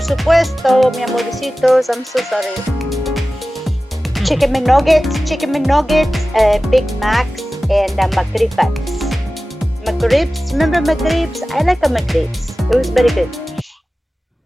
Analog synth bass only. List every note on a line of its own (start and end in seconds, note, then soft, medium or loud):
0.08 0.45 G#2 loud
0.44 0.56 C#2 loud
2.67 3.02 A#1 loud
3.06 3.15 G#1 medium
3.91 4.06 D#2 medium
4.05 4.42 A#2 loud
4.41 4.52 D#1 loud
4.79 5.00 A#1 medium
5.04 5.13 C#2 medium
5.89 6.01 D#1 loud
6.03 6.13 D#1 medium
6.39 6.51 G#1 medium
6.53 6.62 D#1 medium
6.64 6.99 G#1 loud
7.03 7.12 F#1 medium
7.88 8.03 C#2 medium
8.02 8.39 G#2 loud
8.37 8.49 C#2 loud
8.76 8.97 G#1 medium
9.01 9.10 G#1 medium
9.86 10.51 C#2 medium
10.50 10.59 G#1 medium
10.60 10.96 A#1 loud
10.99 11.09 G#1 medium
11.85 12.00 D#2 medium
11.98 12.36 A#2 loud
12.34 12.46 D#1 loud
12.73 12.93 A#1 medium
12.98 13.07 C#2 medium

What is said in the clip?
supuesto, mi amorcitos. I'm so sorry. Chicken McNuggets, chicken McNuggets, uh, Big Macs, and uh, McRibs. McRibs, remember McRibs? I like a McRibs. It was very good.